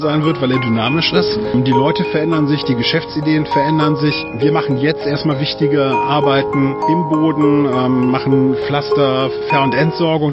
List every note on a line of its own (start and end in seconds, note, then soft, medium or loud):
0.00 0.52 D#3 medium
0.00 0.53 F3 medium
0.00 0.53 C#4 medium
0.00 0.25 F4 medium
0.00 0.56 C#5 medium
0.00 0.56 D#5 medium
0.00 0.22 D#6 medium
0.24 0.56 F4 medium
0.24 0.55 C#6 medium
0.54 2.31 C3 medium
0.54 2.31 G#3 medium
0.54 1.74 C4 medium
0.54 2.31 D#4 medium
0.54 1.77 C6 medium
0.86 2.03 D#4 medium
1.15 1.74 G#4 medium
1.45 2.34 C5 medium
1.72 2.34 G#4 medium
1.72 2.14 A#5 medium
2.05 2.34 D#4 medium
2.32 4.11 C#3 medium
2.32 4.10 A#3 medium
2.32 3.52 C#4 medium
2.32 4.10 C#4 medium
2.32 3.55 C#6 medium
2.63 3.80 A#4 medium
3.22 4.12 C#5 medium
3.51 3.65 A#5 medium
3.81 4.12 A#4 medium
3.81 5.27 C#6 medium
4.11 5.90 G#2 medium
4.11 5.90 D#3 medium
4.11 5.30 C#4 medium
4.11 5.31 D#4 medium
4.41 5.32 G#4 medium
4.71 5.31 C#5 medium
5.01 5.31 D#5 medium
5.31 5.90 C4 medium
5.31 5.92 C5 medium
5.62 5.92 G#4 medium
5.92 7.70 G#2 medium
5.92 7.70 D#3 medium
5.92 7.70 C4 medium
5.92 7.12 D#4 medium
5.92 6.24 A#5 medium
6.22 7.42 G#4 medium
6.22 6.54 G#5 medium
6.53 7.73 C4 medium
6.53 6.83 C6 medium
6.82 7.72 D#5 medium
6.82 7.13 A#5 medium
7.14 7.44 C6 medium
7.41 7.73 G#4 medium
7.41 7.72 C#6 medium
7.73 9.49 C#3 medium
7.73 9.49 G#3 medium
7.73 8.91 C#4 medium
7.73 9.49 F4 medium
7.73 8.58 C#6 medium
8.03 9.19 F4 medium
8.32 8.90 G#4 medium
8.62 9.51 C#5 medium
8.91 9.50 G#4 medium
8.91 9.53 C6 medium
9.20 9.50 F4 medium
9.50 10.07 D#3 medium
9.50 10.07 A#3 medium
9.50 10.07 D#4 medium
9.50 10.07 F#4 medium
9.50 10.05 A#5 medium
9.80 10.07 F#4 medium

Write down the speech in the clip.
sein wird, weil er dynamisch ist. Die Leute verändern sich, die Geschäftsideen verändern sich. Wir machen jetzt erstmal wichtige Arbeiten im Boden, ähm, machen Pflaster, Ver- und Entsorgung.